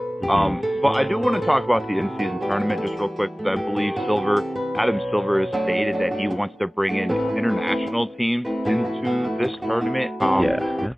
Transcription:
Already playing: B2 A4
0.23 G4
0.44 C3
0.63 B2 A4
0.83 A2 A3
0.94 C4
1.23 C5
1.33 B4
1.42 A4
1.74 F#4
1.80 E4
2.01 C3
2.19 D#3 F#4
2.41 E3 G3 A3 G4
2.51 F#4
2.60 E4
2.70 F#4
2.78 A4
2.87 G4
2.97 F#4
3.16 E4
3.39 A3
3.56 E3 G4
3.76 D#3 G4
3.96 C3 E3 C4 E4 F#4
4.16 G4
4.36 A4
4.55 B4
4.75 B2 F#3 B3 D#4
5.35 B3
5.53 D3 F#3 A3 D4 F#4
5.72 A3 D4 F#4
5.92 F#3 A3 D4 F#4
6.11 A3 D4 F#4
6.31 muted nylon-string guitar stroke
6.89 A3 D4 F#4
7.09 A2 E3 A3 C4 E4 B4
7.29 A3 C4 E4 B4
7.48 A3 C4 E4 B4
7.67 A3 C4 E4 B4
7.87 muted nylon-string guitar stroke
8.45 A3 C4 E4 B4
8.65 B2 E3 A3 E4 F#4
8.85 A3 E4 F#4
9.05 E3 A3 E4 F#4
9.24 A3 E4 F#4
9.44 muted nylon-string guitar stroke
9.62 A3 E4 F#4
9.81 A3 E4 F#4
10.20 C3 E3 C4 E4 G4
10.40 C4 E4 G4
10.59 E3 C4 E4 G4
10.78 C4 E4 G4

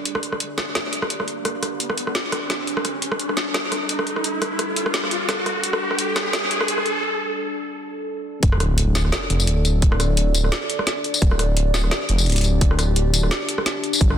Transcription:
Already playing: D4 D5, riser
0.05 G4, closed hi-hat
0.15 cross-stick
0.23 closed hi-hat
0.32 cross-stick
0.40 closed hi-hat
0.58 cross-stick, snare, closed hi-hat
0.75 cross-stick, snare, closed hi-hat
0.93 closed hi-hat
1.02 cross-stick
1.10 closed hi-hat
1.20 cross-stick
1.28 closed hi-hat
1.45 cross-stick, closed hi-hat
1.63 cross-stick, closed hi-hat
1.80 closed hi-hat
1.90 cross-stick
1.98 closed hi-hat
2.07 cross-stick
2.15 snare, closed hi-hat
2.32 cross-stick, closed hi-hat
2.50 cross-stick, snare, closed hi-hat
2.67 closed hi-hat
2.77 cross-stick
2.85 G3 A4, cross-stick, closed hi-hat
3.02 closed hi-hat
3.12 cross-stick
3.19 closed hi-hat
3.29 cross-stick
3.37 snare, closed hi-hat
3.54 cross-stick, snare, closed hi-hat
3.72 cross-stick, closed hi-hat
3.89 closed hi-hat
3.99 cross-stick
4.07 closed hi-hat
4.16 cross-stick
4.24 closed hi-hat
4.42 cross-stick, closed hi-hat
4.59 cross-stick, closed hi-hat
4.76 closed hi-hat
4.86 cross-stick
4.94 snare, closed hi-hat
5.04 cross-stick
5.11 closed hi-hat
5.29 cross-stick, snare, closed hi-hat
5.46 cross-stick, closed hi-hat
5.63 closed hi-hat
5.73 cross-stick
5.91 cross-stick
5.99 closed hi-hat
6.16 cross-stick, snare, closed hi-hat
6.33 cross-stick, snare, closed hi-hat
6.51 closed hi-hat
6.61 cross-stick
6.68 closed hi-hat
6.78 cross-stick
6.86 closed hi-hat
8.43 D1 D4 A4 D5, kick, closed hi-hat, sub drop
8.52 cross-stick
8.60 cross-stick, closed hi-hat
8.78 closed hi-hat
8.95 snare, closed hi-hat, tambourine
9.05 cross-stick
9.12 snare, closed hi-hat
9.30 F1, closed hi-hat
9.40 tambourine
9.47 D1, closed hi-hat
9.65 closed hi-hat, tambourine
9.82 D1, kick, closed hi-hat
9.92 cross-stick
10.00 cross-stick, closed hi-hat, tambourine
10.17 closed hi-hat
10.35 closed hi-hat, tambourine
10.44 cross-stick
10.52 snare, closed hi-hat
10.70 closed hi-hat
10.79 cross-stick
10.87 snare, closed hi-hat
11.04 closed hi-hat
11.14 tambourine
11.22 D1 G4, kick, closed hi-hat
11.31 cross-stick
11.39 cross-stick, closed hi-hat
11.57 closed hi-hat
11.74 snare, closed hi-hat, tambourine
11.84 cross-stick
11.91 snare, closed hi-hat
12.09 F1, closed hi-hat
12.18 tambourine
12.26 D1, closed hi-hat
12.30 closed hi-hat
12.32 closed hi-hat
12.36 closed hi-hat
12.38 closed hi-hat
12.41 closed hi-hat
12.44 closed hi-hat, tambourine
12.61 D1, kick, closed hi-hat
12.71 cross-stick
12.79 cross-stick, closed hi-hat, tambourine
12.96 closed hi-hat
13.14 closed hi-hat, tambourine
13.23 cross-stick
13.31 snare, closed hi-hat
13.49 closed hi-hat
13.58 cross-stick
13.66 snare, closed hi-hat
13.84 closed hi-hat
13.93 tambourine
13.95 tambourine
13.98 G1 G3 A4, kick, closed hi-hat, tambourine
14.10 cross-stick

